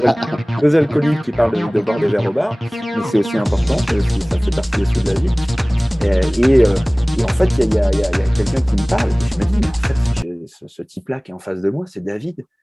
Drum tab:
CC |----------------|----------------|x---------------|----------------|
HH |----------------|----------------|x-oxx-oxx-oxx-ox|x-oxx-oxx-oxx-ox|
SH |----------------|----------------|xx-xxx-xxx-xxx-x|xx-xxx-xxx-xxx-x|
CP |----------------|----------------|----x-------x---|----x-----x-x---|
T2 |----------------|----------------|-o---o-o-------o|-o---o-o-------o|
BD |----------------|----------------|o---o---o---o---|o---o---o---o---|

CC |----------------|----------------|
HH |x-oxx-oxx-oxx-ox|x-oxx-oxx-oxx-ox|
SH |xx-xxx-xxx-xxx-x|xx-xxx-xxx-xxx-x|
CP |----x-------x---|----x-----x-x---|
T2 |-o---o-o-------o|-o---o-o-------o|
BD |o---o---o---o---|o---o---o-o-o---|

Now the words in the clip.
deux, alcooliques qui parlent de, boire des verres au bar, mais c'est aussi important, aussi, ça fait partie aussi de la vie. et euh, et en fait, il y a, quelqu'un qui me parle et je me dis, mais en fait, ce, type-là qui est en face de moi, c'est David.